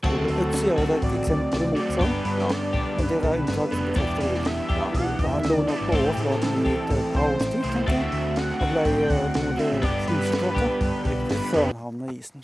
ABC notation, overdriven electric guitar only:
X:1
M:4/4
L:1/8
Q:1/4=122
K:Dmix
V:1 name="Overdriven electric guitar"
[D,A,CF]6- [D,A,CF] [D,A,CF] | [G,,D,G,B,D]6- [G,,D,G,B,D] [G,,D,G,B,D] | [E,G,B,E]6- [E,G,B,E] [E,G,B,E] | [A,,E,A,CE]6- [A,,E,A,CE] [A,,E,A,CE] |
[D,A,CF]6- [D,A,CF] [D,A,CF] | [G,,D,G,B,D]6- [G,,D,G,B,D] [G,,D,G,B,D] |]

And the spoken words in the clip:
Øtzi er et eksempel på det motsatte. Ja. Men det er da unntaket som bekrefter regelen. ja. For han lå nok på overflaten i et eh, par års tid, tenker jeg. Og ble eh, på en måte frysetørka Riktig. før han havnet i isen.